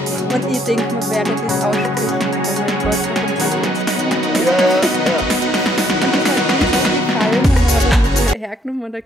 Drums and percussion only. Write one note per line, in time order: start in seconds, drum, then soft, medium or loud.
0.06 open hi-hat medium
0.18 closed hi-hat medium
0.30 snare soft
0.30 closed hi-hat medium
0.42 closed hi-hat soft
0.54 open hi-hat loud
0.66 closed hi-hat medium
0.78 snare soft
0.78 closed hi-hat medium
0.90 closed hi-hat soft
1.02 open hi-hat loud
1.13 closed hi-hat medium
1.25 snare medium
1.25 closed hi-hat medium
1.37 closed hi-hat soft
1.49 open hi-hat loud
1.61 closed hi-hat medium
1.73 snare medium
1.73 closed hi-hat soft
1.85 cross-stick medium
1.85 closed hi-hat soft
1.97 cross-stick medium
1.97 open hi-hat loud
2.09 closed hi-hat medium
2.21 snare medium
2.21 closed hi-hat soft
2.33 closed hi-hat soft
2.44 open hi-hat loud
2.56 closed hi-hat medium
2.68 snare medium
2.68 closed hi-hat medium
2.80 closed hi-hat soft
2.92 open hi-hat loud
3.04 closed hi-hat medium
3.16 snare medium
3.16 closed hi-hat medium
3.28 closed hi-hat soft
3.40 open hi-hat loud
3.52 closed hi-hat medium
3.63 snare medium
3.63 closed hi-hat soft
3.75 closed hi-hat soft
3.87 snare medium
3.87 open hi-hat loud
3.99 closed hi-hat medium
4.11 snare medium
4.11 closed hi-hat medium
4.23 closed hi-hat soft
4.35 snare medium
4.35 open hi-hat loud
4.47 closed hi-hat medium
4.59 snare medium
4.59 closed hi-hat soft
4.71 closed hi-hat soft
4.83 snare medium
4.83 open hi-hat loud
4.94 closed hi-hat medium
5.06 snare medium
5.06 closed hi-hat medium
5.18 closed hi-hat soft
5.30 snare medium
5.30 open hi-hat loud
5.42 closed hi-hat medium
5.54 snare medium
5.54 closed hi-hat soft
5.66 snare medium
5.66 closed hi-hat soft
5.78 snare medium
5.78 open hi-hat loud
5.90 snare medium
5.90 closed hi-hat soft
6.02 snare loud
6.02 closed hi-hat medium
6.13 snare medium
6.13 closed hi-hat soft
6.25 snare loud
6.25 open hi-hat loud
6.37 snare medium
6.37 closed hi-hat soft
6.49 snare loud
6.49 closed hi-hat soft
6.61 snare medium
6.61 closed hi-hat soft
6.73 snare loud
6.73 open hi-hat loud
6.85 snare loud
6.85 closed hi-hat medium
7.09 snare medium
7.21 snare medium
7.33 snare medium
7.44 kick loud
7.44 closed hi-hat medium
7.44 crash loud
7.44 shaker soft
7.56 cross-stick medium
7.56 closed hi-hat soft
7.56 shaker soft
7.68 open hi-hat loud
7.68 shaker medium
7.80 closed hi-hat medium
7.80 shaker soft
7.92 kick loud
7.92 clap loud
7.92 closed hi-hat medium
7.92 shaker soft
8.04 closed hi-hat soft
8.04 shaker soft
8.16 open hi-hat loud
8.16 shaker medium
8.28 closed hi-hat medium
8.28 shaker soft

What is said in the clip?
und ich denke mir, während ich das aussprich, oh mein Gott, warum sag jetzt du? Gell? Ja, ja, ja. Und das hat ihm so gefallen und dann hat er mich so hergenommen und hat